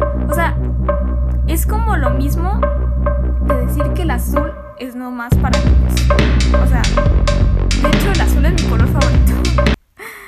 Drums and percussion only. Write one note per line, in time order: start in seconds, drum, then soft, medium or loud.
0.01 low woodblock medium
0.32 low woodblock soft
0.88 low woodblock medium
2.06 low woodblock medium
2.63 low woodblock medium
3.06 low woodblock medium
3.50 low woodblock medium
3.80 low woodblock soft
4.36 low woodblock medium
5.32 kick loud
5.53 closed hi-hat medium
5.53 low woodblock medium
5.67 kick loud
5.97 closed hi-hat medium
6.10 low woodblock medium
6.19 snare loud
6.40 closed hi-hat medium
6.54 low woodblock medium
6.84 closed hi-hat medium
6.97 low woodblock medium
7.06 kick loud
7.27 closed hi-hat medium
7.27 low woodblock soft
7.41 kick medium
7.71 closed hi-hat medium
7.84 low woodblock medium
7.93 snare loud
8.15 closed hi-hat medium
8.58 closed hi-hat medium
8.80 kick loud
9.01 closed hi-hat medium
9.01 low woodblock medium
9.15 kick loud
9.45 closed hi-hat medium
9.58 low woodblock medium
9.66 snare loud